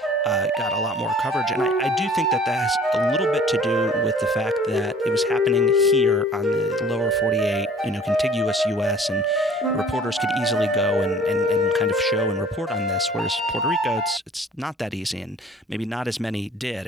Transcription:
0.02 0.56 D5 medium
0.02 0.07 D#5 medium
0.55 1.06 A#5 medium
1.08 1.30 A5 medium
1.31 1.45 G5 medium
1.44 1.55 F5 medium
1.56 1.80 F#4 medium
1.81 2.06 G5 medium
2.06 2.33 A5 medium
2.31 2.60 G5 medium
2.58 2.82 F#5 medium
2.83 3.11 D#5 medium
3.09 3.21 D5 medium
3.22 3.36 A4 medium
3.35 3.62 A#4 medium
3.60 3.89 C5 medium
3.88 4.13 D5 medium
3.88 3.93 D#5 medium
4.14 4.42 C5 medium
4.45 4.59 A#4 medium
4.58 4.72 A4 medium
4.72 4.79 G4 medium
5.00 5.28 A#4 medium
5.28 6.13 G4 medium
6.43 6.69 A#4 medium
6.71 6.97 C5 medium
6.98 7.40 D5 medium
7.39 7.51 D#5 medium
7.52 7.58 F5 medium
7.78 7.84 G5 medium
8.07 8.44 D#5 medium
8.47 8.52 F5 medium
8.59 8.65 D#5 medium
8.84 8.90 D5 medium
9.09 9.37 D5 medium
9.36 9.51 D#5 medium
9.49 9.62 F5 medium
9.63 9.77 C4 medium
9.78 9.84 G5 medium
9.92 9.98 A5 medium
10.17 10.40 F#5 medium
10.41 10.53 D5 medium
10.54 10.66 D#5 medium
10.66 10.90 D5 medium
10.91 11.05 A#4 medium
11.04 11.16 A4 medium
11.17 11.94 A#4 medium
11.92 12.17 C5 medium
12.17 12.23 D5 medium
12.67 13.20 F5 loud
13.19 13.73 A#5 loud
13.72 13.99 A5 medium
13.97 14.17 F5 medium

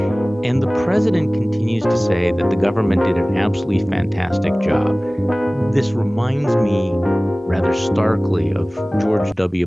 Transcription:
0.00 0.12 C4 medium
0.00 0.25 F4 medium
0.00 0.13 G4 medium
0.00 0.24 A#4 medium
0.00 0.12 C5 medium
0.00 0.12 D#5 medium
0.08 0.33 G#2 loud
0.08 0.45 B3 medium
0.08 0.46 D#4 medium
0.08 0.47 G#4 medium
0.12 0.47 B4 medium
0.55 0.65 G2 medium
0.66 1.39 B3 medium
0.66 1.40 D#4 medium
0.66 1.41 G#4 medium
0.70 1.41 B4 medium
0.85 0.90 G#2 soft
0.98 1.67 G#2 medium
1.82 1.96 A#2 medium
1.82 2.30 D4 medium
1.82 2.31 F4 medium
1.82 2.31 G#4 medium
1.82 2.32 C5 loud
2.01 2.10 G#2 medium
2.29 2.39 F2 medium
2.41 2.65 G2 medium
2.41 2.77 C4 medium
2.41 2.77 F4 medium
2.41 2.78 G4 medium
2.41 2.79 A#4 medium
2.88 2.97 F2 medium
2.97 3.70 C4 medium
2.97 3.71 F4 medium
2.97 3.71 G4 medium
2.97 3.72 A#4 medium
3.16 3.21 G2 soft
3.29 3.51 G2 medium
3.74 3.84 G#2 medium
3.87 3.99 G2 medium
4.02 4.12 G#2 medium
4.16 4.22 G2 soft
4.30 4.42 G2 medium
4.30 4.44 C5 soft
4.30 4.43 F5 medium
4.44 4.66 G3 medium
4.44 4.59 A#4 soft
4.44 4.59 D#5 medium
4.59 4.87 G4 medium
4.59 4.87 C5 medium
4.70 4.95 G#2 medium
4.70 5.08 B3 medium
4.70 5.08 D#4 medium
4.70 5.09 G#4 medium
4.70 5.09 B4 medium
5.18 5.28 G2 medium
5.28 6.01 B3 medium
5.28 6.02 D#4 medium
5.28 6.03 G#4 medium
5.28 6.03 B4 medium
5.47 5.52 G#2 soft
5.61 6.30 G#2 medium
6.44 6.59 A#2 medium
6.44 6.92 D4 medium
6.44 6.93 F4 medium
6.44 6.94 G#4 medium
6.44 6.94 C5 medium
6.63 6.73 G#2 medium
6.92 7.02 F2 medium
7.02 7.27 G2 medium
7.02 7.39 C4 medium
7.02 7.39 F4 medium
7.02 7.40 G4 medium
7.02 7.41 A#4 medium
7.50 7.59 F2 medium
7.60 8.33 C4 medium
7.60 8.33 F4 medium
7.60 8.34 G4 medium
7.60 8.35 A#4 medium
7.79 7.84 G2 soft
7.91 8.60 G2 medium
8.77 8.84 G#2 soft
8.77 8.92 A#4 medium
8.77 8.92 D#5 medium
8.92 9.03 G#2 medium
8.92 9.05 D5 medium
8.92 9.05 G5 medium
9.05 9.21 C5 medium
9.05 9.20 F5 medium
9.20 9.32 G2 medium
9.20 9.32 A#4 soft
9.20 9.32 D#5 medium

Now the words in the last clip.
And the president continues to say that the government did an absolutely fantastic job this reminds me rather starkly of George W.